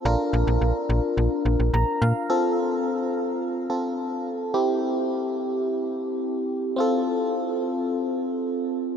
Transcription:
<<
  \new Staff \with { instrumentName = "FM electric piano" } { \time 4/4 \key f \major \tempo 4 = 107 << { r2. bes''8 f''8 | r1 | r1 | r1 | } \\ { <d' f' bes'>1 | <c' f' a'>2~ <c' f' a'>8 <c' f' a'>4. | <c' e' g'>1 | <c' f' a'>1 | } >> }
  \new Staff \with { instrumentName = "FM bass" } { \clef bass \time 4/4 \key f \major bes,,16 r16 bes,,16 bes,,16 bes,,16 r16 bes,,16 r16 bes,,16 r16 bes,,16 bes,,16 bes,,16 r16 bes,16 r16 | r1 | r1 | r1 | }
>>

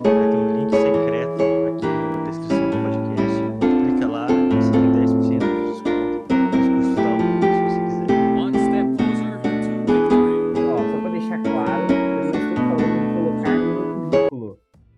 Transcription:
\new Staff \with { instrumentName = "Nylon-string guitar" } { \time 4/4 \key a \major \tempo 4 = 134 << { <e' gis' cis''>4. <e' gis' cis''>4. <e' gis' cis''>8 r8 | <bes d' g'>4 r8 <g cis' e'>4. <g cis' e'>8 r8 | <c' f' a'>4 r8 <c' f' a'>4 <c' f' a'>4. | <d' f' bes'>8 r8 <d' f' bes'>8 r8 <bis e' ais'>8 <bis e' ais'>4 <a e' g'>8~ |
<a e' g'>8 <a e' g'>4. <a e' g'>8 r8 <a e' g'>8 r8 | <a d' fis'>8 r8 <a d' fis'>4 <b d' gis'>8 <b d' gis'>4 <cis' e' gis'>8~ | <cis' e' gis'>8 r4 <cis' e' bes'>4 <cis' e' ais'>4 <a d' fis'>8~ | <a d' fis'>8 <a d' fis'>4. <b d' gis'>4 r8 <e' gis' cis''>8 | } \\ { a2 e2 | e2 a,2 | d2 a,2 | g2 fis2 |
f2 c2 | b,2 e2 | a2 fis2 | b,2 e2 | } >> }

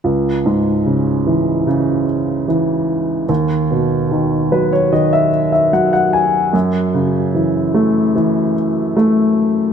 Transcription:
<<
  \new Staff \with { instrumentName = "Upright piano" } { \time 4/4 \key cis \minor \tempo 4 = 74 r1 | r4. b'16 cis''16 dis''16 e''8 e''16 fis''16 fis''16 gis''8 | r1 | }
  \new Staff \with { instrumentName = "Upright piano" } { \clef bass \time 4/4 \key cis \minor cis,8 gis,8 cis8 e8 cis4 e4 | dis,8 b,8 dis8 fis8 dis4 fis4 | fis,8 cis8 e8 a8 e4 a4 | }
>>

